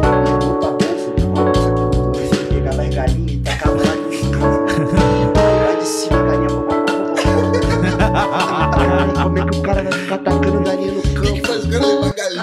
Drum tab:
CC |----------------|----------x-x---|----------------|----------------|
HH |x-xxxxxxxxxxx-xx|xxxxx-xx--------|x-xxx-xxx-xxxxxx|x-xxx-xxxxxxxxxx|
SD |-o--o-------o---|----o-----o-o---|-r--r-------r---|-r--r-------r---|
BD |o-----o-o-o--o--|o--o------o-o---|o-----o-o-o---o-|---o------oo----|